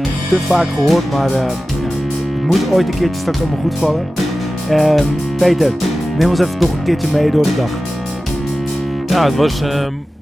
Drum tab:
CC |x---------------|----------------|----------------|
HH |--x-x-xxxxx-xxxx|x-x-x-xxxxxxxxxx|x-x-x-xxxxx-xxxx|
SD |----oo------o---|----oo------o---|----oo------o---|
BD |o-------o-----o-|o-------o-----o-|o-------o-----o-|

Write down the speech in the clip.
te vaak gehoord. Maar nou, het moet ooit een keertje straks allemaal goed vallen. Um, Peter, neem ons even nog een keertje mee door de dag. Ja, het was uh,